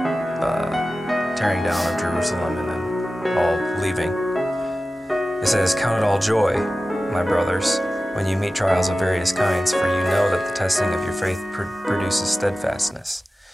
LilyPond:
<<
  \new Staff \with { instrumentName = "Grand piano" } { \time 6/8 \key cis \minor \tempo 4. = 55 << { e''4 fis''8 dis''8 gis''8 e''8 | dis''4. cis''4. | e''4 dis''8 cis''4. | gis'8 a'8 b'8 cis''4 r8 |
e''4 dis''8 cis''8 e''4 | dis''4. b'4. | } \\ { gis'4. r4. | a'4. fis'4. | gis'4 fis'8 e'4. | b8 cis'8 dis'8 e'4 r8 |
a'4 fis'8 fis'8 gis'4 | fis'4. dis'4. | } >> }
  \new Staff \with { instrumentName = "Grand piano" } { \clef bass \time 6/8 \key cis \minor e,16 b,16 e16 gis16 b,16 gis16 b,16 e''16 dis16 gis16 b,16 gis16 | b,16 fis16 dis'16 fis'16 fis16 fis'16 fis16 fis'16 dis'16 fis'16 fis16 fis'16 | cis4. <e b cis'>4. | gis,4. <b cis'>4. |
fis,4. <fis a cis'>4. | gis,4. <fis gis b>4. | }
>>